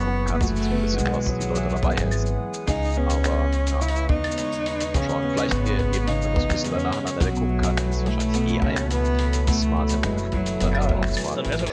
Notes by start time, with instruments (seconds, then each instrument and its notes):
Already playing: upright bass F#1, steel-string acoustic guitar E3 G#3 B3 C#4 F#4, cello B3, ambient pad G#4 F#5 C#6
0.27 cabasa
0.34 cello B3
0.41 steel-string acoustic guitar E3 F#4, cello A3, ambient pad D#6, kick, cabasa
0.56 cabasa
0.71 steel-string acoustic guitar B3
0.97 upright bass B1, cello G#3, steel-string acoustic guitar G#3, cabasa
1.06 finger snap
1.13 cabasa
1.26 cello F#3, steel-string acoustic guitar C#4, kick
1.41 cabasa
1.55 steel-string acoustic guitar E3, cabasa
1.69 cabasa
1.76 cabasa
1.83 steel-string acoustic guitar B3, kick, cabasa
1.91 cabasa
1.97 upright bass G#1, finger snap, kick, cabasa
2.11 steel-string acoustic guitar G#3, cabasa, claves
2.26 cabasa
2.54 cabasa
2.67 upright bass C#2, steel-string acoustic guitar C#3 G#4, cello D#4, ambient pad B4 C#5 C#6, kick, open hi-hat, cabasa
2.82 cabasa
2.84 cabasa
2.86 cabasa
2.89 cabasa
2.91 cabasa
2.94 steel-string acoustic guitar B3, cello C#4, cabasa
3.10 open hi-hat, cabasa
3.24 steel-string acoustic guitar G#3, finger snap, open hi-hat, cabasa
3.53 open hi-hat, cabasa
3.67 open hi-hat, cabasa
3.81 steel-string acoustic guitar C#3, cello E4, cabasa
3.88 open hi-hat
3.96 cabasa
4.09 upright bass D#2, steel-string acoustic guitar B3, cello D#4, kick
4.24 open hi-hat, claves
4.31 cabasa
4.38 steel-string acoustic guitar G#3, open hi-hat, cabasa
4.52 cabasa
4.66 open hi-hat
4.80 open hi-hat, cabasa
4.94 steel-string acoustic guitar C#3 G#4, cello C#4, kick, open hi-hat, cabasa
5.09 cabasa
5.22 steel-string acoustic guitar B3
5.37 open hi-hat, cabasa
5.51 upright bass G#1, steel-string acoustic guitar G#3, cello B3, finger snap, open hi-hat, cabasa
5.66 cabasa
5.79 kick, open hi-hat
5.93 open hi-hat, cabasa
6.07 steel-string acoustic guitar C#3, cello D#4, open hi-hat
6.22 cabasa
6.36 steel-string acoustic guitar B3, kick
6.49 upright bass E2, finger snap, kick, open hi-hat, cabasa
6.64 steel-string acoustic guitar G#3, cello C#4, open hi-hat, cabasa
6.79 cabasa
6.92 open hi-hat
7.07 open hi-hat, cabasa
7.19 upright bass B1, steel-string acoustic guitar B2 F#4, cello F#3, ambient pad A4 B5, kick, open hi-hat, cabasa
7.35 cabasa
7.49 steel-string acoustic guitar A3
7.63 open hi-hat, cabasa
7.77 steel-string acoustic guitar E3, finger snap, open hi-hat, cabasa
7.92 cabasa
8.06 cello A3, steel-string acoustic guitar E4, open hi-hat
8.20 open hi-hat, cabasa
8.34 steel-string acoustic guitar B2, open hi-hat, cabasa
8.48 cabasa
8.62 upright bass C#2, steel-string acoustic guitar A3, cello C#4, kick
8.76 finger snap, open hi-hat, cabasa, claves
8.91 steel-string acoustic guitar E3, cello B3, open hi-hat, cabasa
9.05 cabasa
9.19 open hi-hat
9.33 open hi-hat, cabasa
9.47 steel-string acoustic guitar B2 F#4, cello A3, kick, open hi-hat, cabasa
9.62 cabasa
9.76 steel-string acoustic guitar A3
9.89 open hi-hat, cabasa
10.03 upright bass F#1, steel-string acoustic guitar E3, cello G#3, finger snap, open hi-hat, cabasa
10.18 cabasa
10.32 cello F#3, steel-string acoustic guitar E4, kick, open hi-hat
10.46 open hi-hat, cabasa
10.60 upright bass F#1, steel-string acoustic guitar B2, open hi-hat, cabasa
10.75 claves
10.82 cabasa
10.89 steel-string acoustic guitar A3, kick
11.03 finger snap, kick, cabasa
11.07 cabasa
11.10 cabasa
11.14 steel-string acoustic guitar E3, open hi-hat, cabasa, claves
11.17 cabasa
11.20 cabasa
11.24 cabasa
11.27 cabasa
11.31 cabasa
11.45 upright bass A1, closed hi-hat
11.52 closed hi-hat
11.59 closed hi-hat
11.66 closed hi-hat